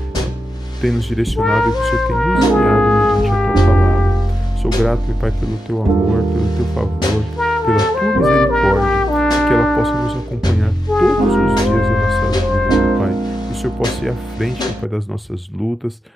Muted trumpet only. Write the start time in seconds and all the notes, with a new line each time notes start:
1.37 A#4
1.74 C5
2.11 A#4
2.50 G#4
3.26 G4
7.37 A#4
7.62 A4
7.94 C5
8.22 D5
8.49 A#4
8.76 G4
9.09 D4
10.88 G#4
11.27 A#4
11.64 C5
12.41 C5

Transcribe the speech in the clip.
eh, tem nos direcionado e que o Senhor tem nos guiado mediante a tua palavra. Sou grato, meu Pai, pelo teu amor, pelo teu favor, pela tua misericórdia e que ela possa nos acompanhar todos os dias das nossas vidas, meu Pai. Que o Senhor possa ir à frente, meu Pai, das nossas lutas,